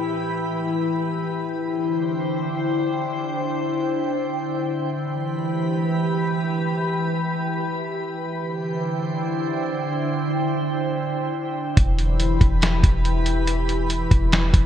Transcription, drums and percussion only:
11.77 kick, closed hi-hat
11.99 closed hi-hat
12.20 closed hi-hat
12.41 kick, closed hi-hat
12.62 snare, closed hi-hat
12.83 kick, closed hi-hat
13.05 closed hi-hat
13.26 closed hi-hat
13.47 closed hi-hat
13.69 closed hi-hat
13.90 closed hi-hat
14.11 kick, closed hi-hat
14.32 snare, closed hi-hat
14.54 kick, closed hi-hat

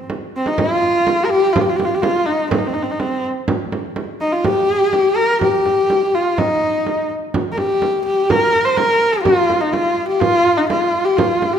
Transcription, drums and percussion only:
0.10 frame drum
0.46 frame drum
0.58 frame drum
0.83 frame drum
1.07 frame drum
1.31 frame drum
1.56 frame drum
1.80 frame drum
2.03 frame drum
2.27 frame drum
2.51 frame drum
2.75 frame drum
3.00 frame drum
3.24 frame drum
3.48 frame drum
3.72 frame drum
3.96 frame drum
4.21 frame drum
4.44 frame drum
4.93 frame drum
5.18 frame drum
5.41 frame drum
5.66 frame drum
5.90 frame drum
6.14 frame drum
6.38 frame drum
6.62 frame drum
6.87 frame drum
7.10 frame drum
7.34 frame drum
7.58 frame drum
7.82 frame drum
8.06 frame drum
8.30 frame drum
8.54 frame drum
8.77 frame drum
9.02 frame drum
9.25 frame drum
9.50 frame drum
9.73 frame drum
9.98 frame drum
10.21 frame drum
10.46 frame drum
10.70 frame drum
10.94 frame drum
11.18 frame drum
11.42 frame drum

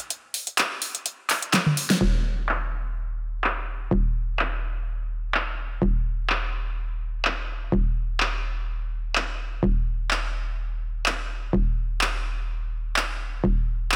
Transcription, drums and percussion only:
0.10 closed hi-hat
0.34 open hi-hat
0.47 closed hi-hat
0.58 clap, closed hi-hat
0.82 open hi-hat
0.95 closed hi-hat
1.06 closed hi-hat
1.29 clap, open hi-hat
1.42 closed hi-hat
1.53 snare, clap, closed hi-hat
1.66 high tom
1.77 open hi-hat
1.90 snare, open hi-hat
2.49 clap
3.44 clap
4.39 clap
5.34 clap
6.30 clap
7.25 clap
8.20 clap
9.15 clap
10.11 clap
11.06 clap
12.01 clap
12.96 clap
13.92 clap

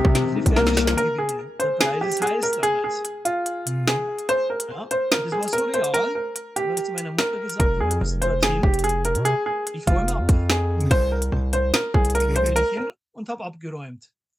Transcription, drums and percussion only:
0.05 kick
0.15 snare, closed hi-hat
0.46 kick, closed hi-hat
0.56 snare
0.67 snare
0.77 snare, closed hi-hat
0.87 snare, closed hi-hat
0.98 closed hi-hat
1.29 closed hi-hat
1.60 closed hi-hat
1.81 snare
2.12 closed hi-hat
2.17 closed hi-hat
2.22 closed hi-hat
2.27 closed hi-hat
2.43 closed hi-hat
2.53 closed hi-hat
2.63 closed hi-hat
3.05 closed hi-hat
3.25 closed hi-hat
3.46 closed hi-hat
3.67 closed hi-hat
3.88 snare
4.18 closed hi-hat
4.29 closed hi-hat
4.60 closed hi-hat
4.91 closed hi-hat
5.12 snare
5.43 closed hi-hat
5.48 closed hi-hat
5.53 closed hi-hat
5.58 closed hi-hat
5.74 closed hi-hat
5.84 closed hi-hat
5.94 closed hi-hat
6.36 closed hi-hat
6.56 closed hi-hat
6.77 closed hi-hat
6.98 closed hi-hat
7.18 snare
7.49 closed hi-hat
7.60 kick, closed hi-hat
7.91 closed hi-hat
8.22 closed hi-hat
8.43 snare
8.63 kick
8.74 closed hi-hat
8.79 closed hi-hat
8.84 closed hi-hat
8.89 closed hi-hat
9.05 closed hi-hat
9.15 closed hi-hat
9.25 closed hi-hat
9.67 closed hi-hat
9.87 kick, closed hi-hat
10.08 closed hi-hat
10.29 kick, closed hi-hat
10.50 snare
10.81 closed hi-hat
10.91 kick, closed hi-hat
11.22 closed hi-hat
11.53 closed hi-hat
11.74 snare
11.94 kick
12.05 closed hi-hat
12.10 closed hi-hat
12.15 closed hi-hat
12.20 closed hi-hat
12.36 closed hi-hat
12.46 closed hi-hat
12.56 closed hi-hat

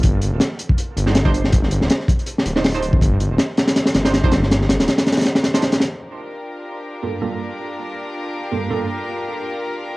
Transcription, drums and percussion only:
0.03 kick, closed hi-hat
0.22 closed hi-hat
0.40 snare, closed hi-hat
0.59 closed hi-hat
0.70 kick
0.78 closed hi-hat
0.97 closed hi-hat
1.07 snare
1.15 snare, closed hi-hat
1.25 kick
1.34 closed hi-hat
1.44 snare
1.52 kick, closed hi-hat
1.63 snare
1.71 closed hi-hat
1.81 snare
1.90 snare, closed hi-hat
2.00 snare
2.08 kick, closed hi-hat
2.19 closed hi-hat
2.26 closed hi-hat
2.38 snare
2.46 closed hi-hat
2.56 snare
2.64 snare, open hi-hat
2.75 closed hi-hat
2.82 closed hi-hat
2.93 kick
3.01 kick, closed hi-hat
3.20 closed hi-hat
3.38 snare, closed hi-hat
3.57 snare, closed hi-hat
3.68 snare, closed hi-hat
3.76 snare, closed hi-hat
3.86 snare, closed hi-hat
3.94 snare, closed hi-hat
4.05 snare, closed hi-hat
4.14 snare, closed hi-hat
4.24 kick
4.31 snare, closed hi-hat
4.43 snare
4.51 snare, closed hi-hat
4.61 snare
4.69 snare, closed hi-hat
4.80 snare, closed hi-hat
4.88 snare, closed hi-hat
4.98 snare, closed hi-hat
5.07 snare, closed hi-hat
5.12 snare, closed hi-hat
5.17 snare, closed hi-hat
5.21 snare, closed hi-hat
5.25 snare, closed hi-hat
5.35 snare, closed hi-hat
5.44 snare, closed hi-hat
5.54 snare, closed hi-hat
5.62 snare, closed hi-hat
5.72 snare, closed hi-hat
5.80 snare, closed hi-hat

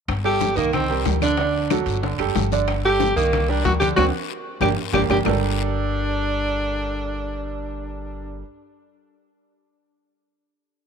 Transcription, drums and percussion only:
0.09 high bongo, high conga, high timbale, long guiro, claves
0.25 high conga
0.40 high bongo, high conga, high timbale, short guiro
0.56 high bongo, high conga, short guiro
0.73 high bongo, high conga, low conga, high timbale, long guiro, claves
0.89 high bongo, high conga
1.06 high bongo, low bongo, high conga, high timbale, low timbale, short guiro
1.21 high bongo, high conga, high timbale, short guiro, claves
1.37 high bongo, high conga, high timbale, long guiro
1.54 high bongo, high conga
1.70 high bongo, high conga, high timbale, short guiro, claves
1.86 high conga, high timbale, short guiro
2.03 high bongo, high conga, long guiro
2.19 high bongo, high conga, high timbale, claves
2.35 high bongo, low bongo, high conga, high timbale, short guiro
2.52 high bongo, high conga, short guiro
2.68 high bongo, high conga, high timbale, long guiro, claves
2.85 high conga
3.00 high bongo, high conga, high timbale, short guiro
3.16 high bongo, high conga, short guiro
3.33 high bongo, high conga, low conga, high timbale, long guiro, claves
3.49 high bongo, high conga
3.65 high bongo, low bongo, high conga, high timbale, short guiro
3.81 high bongo, high conga, high timbale, short guiro, claves
3.97 low bongo, high conga, high timbale, long guiro, claves
4.61 low bongo, high conga, high timbale, long guiro, claves
4.93 low bongo, high conga, high timbale, long guiro, claves
5.10 low bongo, high conga, high timbale, long guiro, claves
5.25 low bongo, low conga, low timbale, long guiro, claves

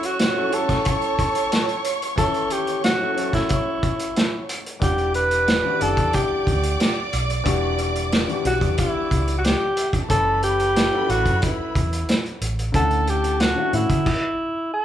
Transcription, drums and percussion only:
0.03 closed hi-hat
0.19 snare, closed hi-hat
0.52 closed hi-hat
0.69 kick, snare, closed hi-hat
0.85 kick, closed hi-hat
1.01 closed hi-hat
1.19 kick, closed hi-hat
1.35 closed hi-hat
1.52 snare, closed hi-hat
1.69 closed hi-hat
1.84 closed hi-hat
2.02 closed hi-hat
2.18 kick, closed hi-hat
2.34 closed hi-hat
2.50 closed hi-hat
2.67 closed hi-hat
2.84 snare, closed hi-hat
3.17 closed hi-hat
3.33 kick, snare, closed hi-hat
3.49 kick, closed hi-hat
3.83 kick, closed hi-hat
3.99 closed hi-hat
4.16 snare, closed hi-hat
4.49 closed hi-hat
4.66 closed hi-hat
4.82 kick, closed hi-hat
4.98 closed hi-hat
5.14 closed hi-hat
5.31 closed hi-hat
5.48 snare, closed hi-hat
5.81 closed hi-hat
5.97 kick, closed hi-hat
6.13 kick, closed hi-hat
6.47 kick, closed hi-hat
6.63 closed hi-hat
6.80 snare, closed hi-hat
7.13 closed hi-hat
7.30 closed hi-hat
7.46 kick, closed hi-hat
7.78 closed hi-hat
7.95 closed hi-hat
8.12 snare, closed hi-hat
8.29 closed hi-hat
8.45 closed hi-hat
8.61 kick, closed hi-hat
8.78 kick, closed hi-hat
9.11 kick, closed hi-hat
9.27 closed hi-hat
9.44 snare, closed hi-hat
9.77 closed hi-hat
9.93 kick, closed hi-hat
10.10 kick, closed hi-hat
10.43 closed hi-hat
10.59 closed hi-hat
10.76 snare, closed hi-hat
11.09 closed hi-hat
11.26 kick, closed hi-hat
11.42 kick, closed hi-hat
11.75 kick, closed hi-hat
11.93 closed hi-hat
12.09 snare, closed hi-hat
12.26 closed hi-hat
12.41 closed hi-hat
12.59 closed hi-hat
12.74 kick, closed hi-hat
12.91 closed hi-hat
13.07 closed hi-hat
13.24 closed hi-hat
13.40 snare, closed hi-hat
13.73 closed hi-hat
13.90 kick, closed hi-hat
14.06 kick, crash

